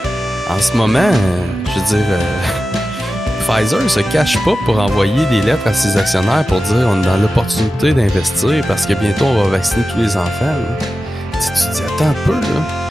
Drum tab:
CC |------------------|------------------|------------------|------------------|
RD |x-----x-----x-----|x-----x-----x--x--|x-----x-----x-----|x-----x-----x--x--|
SD |------------o-----|------------o-----|------------o-----|------------o-----|
T2 |------------------|------------------|------------------|------------------|
FT |------------------|------------------|------------------|------------------|
BD |o-----------------|o-----------------|o-----------------|o-----------------|

CC |------------------|x-----------------|------------------|------------------|
RD |x-----x-----------|------x-----x--x--|x-----x-----x-----|x-----x-----x--x--|
SD |------------o-----|------------o-----|------------o-----|------------o-----|
T2 |--------------o---|------------------|------------------|------------------|
FT |----------------o-|------------------|------------------|------------------|
BD |o-----------------|o-----------------|o-----------------|o-----------------|